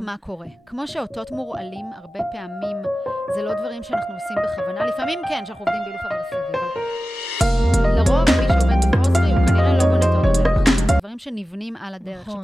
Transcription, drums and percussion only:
7.41 closed hi-hat, crash
7.74 closed hi-hat
8.06 closed hi-hat
8.28 snare, clap, closed hi-hat
8.39 cross-stick
8.61 closed hi-hat
8.82 closed hi-hat
8.93 cross-stick
9.04 closed hi-hat
9.15 closed hi-hat
9.48 closed hi-hat
9.80 closed hi-hat
10.02 closed hi-hat
10.34 closed hi-hat
10.45 cross-stick
10.67 snare, clap, closed hi-hat
10.78 closed hi-hat
10.89 closed hi-hat

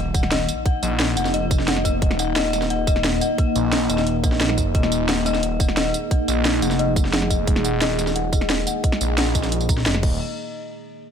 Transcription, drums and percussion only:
0.14 kick, closed hi-hat, tambourine
0.23 snare
0.32 snare, closed hi-hat
0.49 closed hi-hat, tambourine
0.66 kick, closed hi-hat
0.83 closed hi-hat, tambourine
1.00 snare, closed hi-hat
1.08 closed hi-hat
1.17 closed hi-hat, tambourine
1.25 snare, tambourine
1.34 closed hi-hat
1.51 kick, closed hi-hat, tambourine
1.59 snare
1.68 snare, closed hi-hat
1.76 snare
1.85 kick, closed hi-hat, tambourine
2.02 kick, closed hi-hat
2.11 snare
2.19 closed hi-hat, tambourine
2.36 snare, closed hi-hat
2.45 closed hi-hat
2.53 snare, closed hi-hat, tambourine
2.62 snare, tambourine
2.70 closed hi-hat
2.87 kick, closed hi-hat, tambourine
2.96 snare
3.04 snare, closed hi-hat
3.21 closed hi-hat, tambourine
3.38 kick, closed hi-hat
3.56 closed hi-hat, tambourine
3.73 snare, closed hi-hat
3.81 closed hi-hat
3.90 closed hi-hat, tambourine
3.98 snare, tambourine
4.07 closed hi-hat
4.24 kick, closed hi-hat, tambourine
4.32 snare
4.41 snare, closed hi-hat
4.49 snare
4.58 kick, closed hi-hat, tambourine
4.75 kick, closed hi-hat
4.83 snare
4.92 closed hi-hat, tambourine
5.09 snare, closed hi-hat
5.17 closed hi-hat
5.26 snare, closed hi-hat, tambourine
5.34 snare, tambourine
5.43 closed hi-hat
5.60 kick, closed hi-hat, tambourine
5.69 snare
5.77 snare, closed hi-hat
5.94 closed hi-hat, tambourine
6.11 kick, closed hi-hat
6.28 closed hi-hat, tambourine
6.45 snare, closed hi-hat
6.54 closed hi-hat
6.62 closed hi-hat, tambourine
6.71 snare, tambourine
6.79 closed hi-hat
6.96 kick, closed hi-hat, tambourine
7.05 snare
7.14 snare, closed hi-hat
7.22 snare
7.30 kick, closed hi-hat, tambourine
7.47 kick, closed hi-hat
7.56 snare
7.65 closed hi-hat, tambourine
7.82 snare, closed hi-hat
7.90 closed hi-hat
7.99 snare, closed hi-hat, tambourine
8.07 snare, tambourine
8.16 closed hi-hat
8.33 kick, closed hi-hat, tambourine
8.41 snare
8.50 snare, closed hi-hat
8.67 closed hi-hat, tambourine
8.84 kick, closed hi-hat
8.92 snare
9.01 closed hi-hat, tambourine
9.18 snare, closed hi-hat
9.26 closed hi-hat
9.35 kick, closed hi-hat, tambourine
9.43 snare, closed hi-hat, tambourine
9.52 closed hi-hat
9.61 tambourine
9.69 kick, closed hi-hat, tambourine
9.78 snare
9.86 snare, closed hi-hat
9.95 snare
10.03 kick, crash

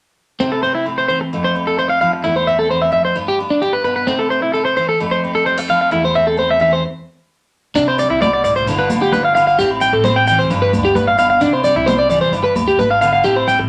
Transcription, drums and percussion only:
0.52 low agogo
0.86 low agogo
1.33 low agogo
1.55 low agogo
2.01 low agogo
2.37 low agogo
2.71 low agogo
3.16 low agogo
3.39 low agogo
3.86 low agogo
4.21 low agogo
4.55 low agogo
5.01 low agogo
5.24 low agogo
5.70 low agogo
6.04 low agogo
6.38 low agogo
7.76 muted conga, maracas
7.88 low agogo
7.99 muted conga, maracas
8.21 muted conga, high conga, low agogo, maracas
8.45 maracas
8.56 maracas
8.67 low agogo, maracas
8.90 muted conga, high conga, low agogo, maracas
9.12 high conga, maracas
9.36 low agogo, maracas
9.48 maracas
9.58 muted conga, maracas
9.71 low agogo
9.81 muted conga, maracas
10.04 muted conga, high conga, low agogo, maracas
10.27 maracas
10.40 maracas
10.50 low agogo, maracas
10.73 muted conga, high conga, low agogo, maracas
10.85 maracas
10.95 high conga, maracas
11.18 low agogo, maracas
11.30 maracas
11.41 muted conga, maracas
11.53 low agogo
11.64 muted conga, maracas
11.87 muted conga, high conga, low agogo, maracas
12.10 maracas
12.23 maracas
12.33 low agogo, maracas
12.56 high conga, low agogo, maracas
12.68 maracas
12.79 high conga, maracas
13.02 low agogo, maracas
13.14 maracas
13.25 muted conga, maracas
13.36 low agogo
13.47 muted conga, maracas

